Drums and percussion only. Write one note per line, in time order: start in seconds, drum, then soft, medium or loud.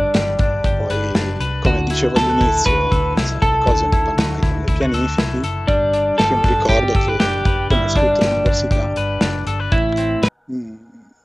0.14 snare loud
0.14 closed hi-hat medium
0.39 kick medium
0.39 closed hi-hat medium
0.64 kick medium
0.64 closed hi-hat medium
0.90 closed hi-hat medium
1.15 snare loud
1.15 closed hi-hat medium
1.40 closed hi-hat medium
1.65 kick medium
1.65 closed hi-hat medium
1.90 closed hi-hat medium
2.16 snare loud
2.16 closed hi-hat medium
2.41 kick medium
2.41 closed hi-hat medium
2.66 kick medium
2.66 closed hi-hat medium
2.92 kick medium
2.92 closed hi-hat medium
3.17 snare medium
3.17 closed hi-hat medium
3.42 kick medium
3.42 closed hi-hat medium
3.67 kick medium
3.67 closed hi-hat medium
3.92 kick medium
3.92 closed hi-hat medium
4.18 snare loud
4.18 closed hi-hat medium
4.43 kick medium
4.43 snare soft
4.43 closed hi-hat medium
4.68 kick medium
4.68 closed hi-hat medium
4.94 closed hi-hat medium
5.18 snare loud
5.18 closed hi-hat medium
5.44 closed hi-hat medium
5.68 kick medium
5.68 closed hi-hat medium
5.93 closed hi-hat medium
6.19 snare medium
6.19 closed hi-hat medium
6.44 kick medium
6.44 snare soft
6.44 closed hi-hat medium
6.69 kick medium
6.69 closed hi-hat medium
6.95 kick medium
6.95 closed hi-hat medium
7.20 snare loud
7.20 closed hi-hat medium
7.46 kick medium
7.46 closed hi-hat medium
7.71 kick medium
7.71 closed hi-hat medium
7.96 kick medium
7.96 closed hi-hat medium
8.21 snare medium
8.21 closed hi-hat medium
8.46 kick medium
8.46 closed hi-hat medium
8.71 kick medium
8.71 closed hi-hat medium
8.96 closed hi-hat medium
9.21 snare medium
9.21 closed hi-hat medium
9.47 closed hi-hat medium
9.72 kick medium
9.72 closed hi-hat medium
9.97 closed hi-hat medium
10.23 snare loud
10.23 closed hi-hat medium